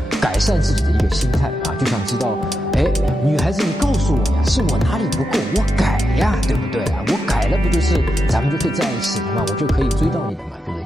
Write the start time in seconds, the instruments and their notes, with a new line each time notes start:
Already playing: synth drone G3 G4
0.12 snare
0.34 detuned saw bass G1, closed hi-hat
0.47 closed hi-hat
0.69 high conga
0.78 detuned saw bass D2, closed hi-hat
1.00 detuned saw bass G1, kick
1.12 cross-stick, high conga
1.21 detuned saw bass G1, closed hi-hat, high conga
1.34 kick, low conga
1.65 closed hi-hat, high conga
1.87 snare
2.08 closed hi-hat
2.21 closed hi-hat
2.43 high conga
2.52 closed hi-hat
2.73 detuned saw bass G1, synth drone C4, kick
2.86 cross-stick
2.95 detuned saw bass G1, closed hi-hat, high conga
3.08 low conga
3.39 kick, cross-stick, closed hi-hat, high conga
3.60 snare
3.82 detuned saw bass G1, closed hi-hat
3.94 closed hi-hat
4.17 high conga
4.26 detuned saw bass D2, closed hi-hat
4.47 detuned saw bass G1, kick
4.59 cross-stick, high conga
4.69 detuned saw bass G1, closed hi-hat, high conga
4.81 kick, low conga
5.12 closed hi-hat, high conga
5.34 snare
5.56 detuned saw bass G1, closed hi-hat
5.68 closed hi-hat
5.90 high conga
6.00 detuned saw bass A#1, closed hi-hat
6.21 detuned saw bass G1, synth drone G4, kick
6.34 cross-stick
6.43 detuned saw bass G1, closed hi-hat, high conga
6.55 low conga
6.86 kick, cross-stick, closed hi-hat, high conga
7.08 snare
7.30 detuned saw bass G1, closed hi-hat
7.42 closed hi-hat
7.64 high conga
7.73 detuned saw bass D2, closed hi-hat
7.95 detuned saw bass G1, kick
8.07 cross-stick, high conga
8.17 detuned saw bass G1, closed hi-hat, high conga
8.29 kick, low conga
8.60 closed hi-hat, high conga
8.82 snare
9.04 closed hi-hat
9.16 closed hi-hat
9.38 high conga
9.47 closed hi-hat
9.69 detuned saw bass G1, synth drone A#3, kick
9.81 cross-stick
9.91 detuned saw bass G1, closed hi-hat, high conga
10.03 low conga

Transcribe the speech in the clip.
改善自己的一个心态啊，就想知道，哎，女孩子你告诉我呀，是我哪里不够，我改。呀，对不对啊？我改了，不就是咱们就可以在一起了吗？我就可以追到你的嘛，对不对？